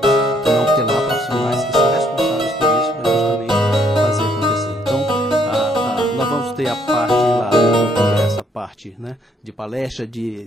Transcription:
0.03 0.29 C#3 medium
0.03 1.70 G#3 medium
0.03 0.29 E5 medium
0.45 0.72 D#3 medium
0.45 0.66 C#5 medium
0.67 0.87 D#5 medium
0.88 1.15 C#3 medium
0.88 1.09 E5 medium
1.09 1.36 F#5 medium
1.31 1.57 B2 medium
1.52 1.73 E5 medium
1.74 2.01 C#3 medium
1.74 3.46 A#3 medium
1.74 2.01 D#5 medium
2.18 2.45 E3 medium
2.18 2.38 C#5 medium
2.40 2.60 E5 medium
2.61 2.88 D#3 medium
2.61 2.88 D#5 medium
3.04 3.32 A#2 medium
3.04 3.33 C#5 medium
3.49 6.62 G#2 medium
3.49 3.71 B3 medium
3.49 6.62 B4 medium
3.73 3.95 C#4 medium
3.96 4.18 D#4 medium
4.19 4.40 E4 medium
4.42 4.69 D#4 medium
4.86 5.08 C#4 medium
5.08 5.30 B3 medium
5.31 5.53 D#4 medium
5.53 5.75 C#4 medium
5.75 5.97 B3 medium
5.97 6.20 A#3 medium
6.20 6.49 B3 medium
6.65 6.87 C#4 medium
6.88 7.10 D#4 medium
7.09 7.37 B2 medium
7.09 7.36 B3 medium
7.52 7.80 A#2 medium
7.52 8.40 D#4 medium
7.52 7.74 G#4 medium
7.73 7.96 A#4 medium
7.96 8.23 G#2 medium
7.96 8.18 B4 medium
8.17 8.40 C#5 medium

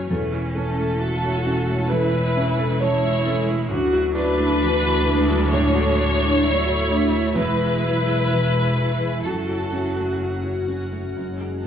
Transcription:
0.00 0.12 F#1 medium
0.00 0.12 C#3 soft
0.00 0.13 F#3 soft
0.00 0.13 C#4 soft
0.00 0.13 G#4 soft
0.00 0.12 B4 medium
0.00 0.10 C#5 medium
0.00 0.11 C#5 medium
0.00 0.13 C#5 medium
0.00 0.11 F#5 medium
0.10 3.72 E1 medium
0.10 1.87 E2 medium
0.10 1.88 E3 medium
0.10 1.02 C#4 medium
0.10 3.68 C#4 medium
0.10 3.70 E4 medium
0.10 0.24 A4 medium
0.10 3.69 E5 medium
0.33 0.70 E4 soft
0.33 0.47 C#5 soft
0.55 0.92 C#4 soft
0.55 1.87 A4 medium
0.55 1.88 A4 medium
0.55 0.70 A5 soft
0.79 1.51 A3 soft
0.79 0.93 A4 medium
1.01 1.92 F#4 medium
1.24 1.60 E4 medium
1.24 1.38 C#5 medium
1.47 1.82 C#4 soft
1.47 1.60 A4 medium
1.69 2.05 A3 medium
1.69 1.83 C#5 medium
1.90 2.82 E3 medium
1.90 2.28 E3 medium
1.90 2.81 E4 medium
1.90 2.05 A4 medium
1.90 2.77 B4 medium
1.90 2.81 B4 medium
2.14 2.50 E4 medium
2.14 2.28 E5 medium
2.37 2.57 C#4 medium
2.37 2.51 E5 medium
2.59 3.25 C#4 medium
2.59 2.73 A4 loud
2.81 3.72 G#3 medium
2.81 3.69 E4 medium
2.81 3.67 C#5 medium
2.81 3.71 C#5 medium
2.81 2.95 A5 medium
3.04 3.40 E4 medium
3.04 3.18 E5 medium
3.26 3.62 C#4 medium
3.26 3.40 A4 medium
3.49 3.71 A3 medium
3.70 5.48 D2 medium
3.70 7.37 D2 medium
3.70 4.63 F#3 medium
3.70 3.84 D4 medium
3.70 9.25 E4 medium
3.70 7.35 F#4 medium
3.70 4.15 F#4 medium
3.70 9.20 E5 medium
3.93 4.07 F#4 medium
3.93 4.29 F#4 medium
4.15 6.45 D4 medium
4.15 4.52 E4 medium
4.15 5.48 B4 loud
4.15 4.29 D5 medium
4.38 5.11 A3 medium
4.38 4.52 D4 loud
4.61 5.09 E3 medium
4.83 5.20 F#4 medium
4.83 4.98 F#4 medium
5.06 6.46 G#3 medium
5.06 5.20 D4 medium
5.06 5.43 E4 medium
5.29 5.66 F#3 medium
5.29 5.43 F#4 medium
5.52 5.89 A2 medium
5.52 5.66 D4 medium
5.52 7.36 C#5 loud
5.52 7.32 C#5 loud
5.75 6.12 F#4 medium
5.75 5.89 A4 medium
5.98 6.35 E4 medium
5.98 6.12 A4 medium
6.21 6.94 A3 medium
6.21 6.35 D4 medium
6.44 6.90 F#3 medium
6.44 7.35 E4 medium
6.44 6.58 D5 medium
6.66 7.03 F#4 medium
6.66 6.81 A4 medium
6.89 7.38 A3 medium
6.89 7.03 D4 medium
6.89 7.26 E4 medium
7.12 7.36 A3 medium
7.35 9.26 E1 medium
7.35 9.21 E2 medium
7.35 7.85 G#3 medium
7.35 7.50 E4 medium
7.35 9.27 E4 medium
7.35 9.25 G#4 medium
7.35 9.20 B4 loud
7.35 9.21 B4 loud
7.59 7.73 G#4 medium
7.59 7.96 G#4 medium
7.82 8.31 F#3 medium
7.82 8.20 E4 medium
7.82 7.96 E5 medium
8.06 8.82 G#3 medium
8.06 8.20 E4 medium
8.30 9.26 E3 medium
8.53 8.91 G#4 soft
8.53 8.67 G#4 medium
8.77 8.91 E4 medium
8.77 9.15 E4 soft
9.01 9.25 G#3 soft
9.01 9.15 G#4 medium
9.24 11.15 F#1 medium
9.24 11.12 F#2 medium
9.24 10.95 F#3 soft
9.24 11.16 C#4 medium
9.24 11.16 F#4 medium
9.24 10.95 F#4 medium
9.24 9.39 F#4 medium
9.24 10.20 A4 medium
9.24 10.16 A4 medium
9.24 11.15 F#5 medium
9.49 9.87 F#4 soft
9.49 9.63 C#5 soft
9.73 10.11 C#4 soft
9.73 9.87 C#5 soft
9.96 10.73 A3 soft
9.96 10.11 F#4 medium
10.20 10.35 F#5 soft
10.43 10.82 F#4 soft
10.43 10.59 C#5 soft
10.68 11.06 C#4 soft
10.68 10.83 F#4 medium
10.92 11.16 A3 soft
11.16 11.66 F#1 medium
11.16 11.66 F#2 medium
11.16 11.66 G#3 medium
11.16 11.66 C#5 medium
11.16 11.66 F#5 medium
11.16 11.66 G#5 medium
11.41 11.66 G#4 soft
11.63 11.66 C#4 soft

